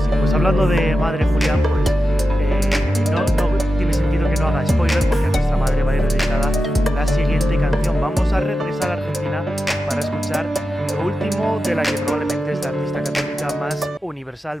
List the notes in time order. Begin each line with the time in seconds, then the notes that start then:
Already playing: F#1 D3 F#3 A3 F#4 D5
0.12 D3 D5
0.34 F#3
0.45 C5
0.56 D3
0.77 A3 D5, cross-stick
0.99 D3 D#5
1.21 A1 D4 D5
1.43 D3 C5, clap
1.53 D2
1.64 A4 D5, cross-stick
1.75 F#1
1.86 G1 G2 D3 G3 A#4 D5, closed hi-hat
2.08 D3
2.19 C5, closed hi-hat
2.30 G2
2.51 G3 D5
2.62 closed hi-hat
2.73 G2 D5, clap
2.84 G2
2.95 A#3, closed hi-hat
3.06 D#5, closed hi-hat
3.16 G2 C5
3.27 G1, closed hi-hat
3.38 D4 D5, cross-stick, closed hi-hat
3.60 G2 D5, closed hi-hat
3.82 D3
3.92 A#1 C5, closed hi-hat
4.03 G2
4.25 G3 D5
4.36 closed hi-hat
4.47 G2 D#5
4.69 D2 A#3 D5, closed hi-hat
4.90 G2 C5, clap
5.01 G1, closed hi-hat
5.12 D4 A#4, cross-stick, open hi-hat
5.23 G2
5.34 D1 D3 A3 F#4 D5 F#5, closed hi-hat
5.56 F#3
5.67 C5, closed hi-hat
5.78 D3
5.99 A3 D5
6.10 closed hi-hat
6.21 D3 D5, clap
6.42 F#4, closed hi-hat
6.54 D#5, closed hi-hat
6.64 D3 D#5
6.75 F#1, closed hi-hat
6.86 D5, cross-stick, closed hi-hat
7.08 D3 D5, closed hi-hat
7.30 F#3
7.40 C5, closed hi-hat
7.51 D3
7.73 A3 D5, cross-stick
7.84 closed hi-hat
7.95 D3 D#5
8.16 A1 D4 D5, closed hi-hat
8.38 D3 C5
8.60 A4 D5
8.82 G2 D5, closed hi-hat
9.04 D3
9.14 C5, closed hi-hat
9.25 G2
9.47 G3 D5
9.58 closed hi-hat
9.68 G2 D5, clap
9.90 A#3, closed hi-hat
10.01 D#5, closed hi-hat
10.12 G2
10.23 closed hi-hat
10.34 D4 D5, closed hi-hat
10.55 G2 D5, closed hi-hat
10.77 D3
10.88 C5, closed hi-hat
10.99 G2
11.21 G3 D5
11.32 closed hi-hat
11.43 G2 D#5
11.64 A#3 D5, closed hi-hat
11.86 G2 C5, clap
11.97 closed hi-hat
12.08 D4 A#4, closed hi-hat
12.30 D3 D5, closed hi-hat
12.51 F#3
12.62 C5, closed hi-hat
12.73 D3
12.95 A3 D5
13.06 closed hi-hat
13.16 D3 D5, clap
13.38 F#4, closed hi-hat
13.49 D#5, closed hi-hat
13.60 D3
13.71 closed hi-hat
13.82 D5, closed hi-hat